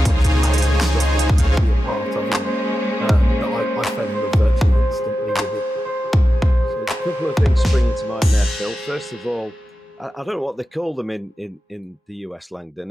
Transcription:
Already playing: C#3 D#4 F4
0.05 C#2 D#4 G#4 C5 C#5 F5, kick, closed hi-hat
0.24 C#2 D#4 G#4 C5 C#5 G#5, closed hi-hat
0.43 closed hi-hat
0.54 closed hi-hat
0.58 closed hi-hat
0.62 closed hi-hat
0.81 snare, clap, closed hi-hat
1.00 closed hi-hat
1.19 closed hi-hat
1.29 kick
1.38 C#2 D#4 G#4 C5 C#5 F5, closed hi-hat
1.57 G#3 A#3 C#4 G#4, kick
1.76 G#4
1.86 C5
2.06 G#4
2.14 G#4
2.33 G#4, clap
2.44 C5
2.62 G#4
2.71 G#4
2.90 G#4
3.00 C5
3.09 kick
3.19 G#4
3.28 G#4
3.47 G#4
3.57 C5
3.76 G#4
3.85 clap
4.04 G#4
4.14 C5
4.33 G#4, kick
4.42 G#4
4.61 G#4, kick
4.71 C5
4.90 G#4
4.99 G#4
5.18 G#4
5.28 C5
5.37 clap
5.47 G#4
5.56 G#4
5.75 G#4
5.85 C5
6.04 G#4
6.13 G#4, kick
6.32 G#4
6.42 C5, kick
6.61 G#4
6.70 G#4
6.89 G#4, clap
6.99 C5
7.18 G#4
7.27 G#4
7.37 kick
7.46 G#4, kick
7.56 C5
7.65 kick, snare
8.22 kick, crash

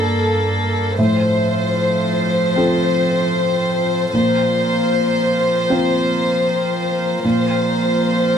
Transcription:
Already playing: G2 A#3 D4 A4
0.98 A2 F3 C4 F4 C5
2.56 C4 F4 A4
4.12 A#2 F3 C4 F4 A#4 C5
5.70 C4 F4 C5
7.23 A#2 F3 C4 F4 A#4 C5

